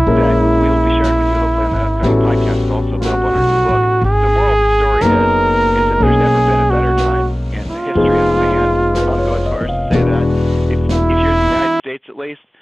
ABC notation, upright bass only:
X:1
M:4/4
L:1/8
Q:"Swing" 1/4=61
K:Abdor
V:1 name="Upright bass" clef=bass
B,,,3 A,,, =A,,,2- (3A,,, =B,,, A,,, | A,,,2 G,,,2 C,,3 z | F,,,3 F,,, =E,,,3 z |]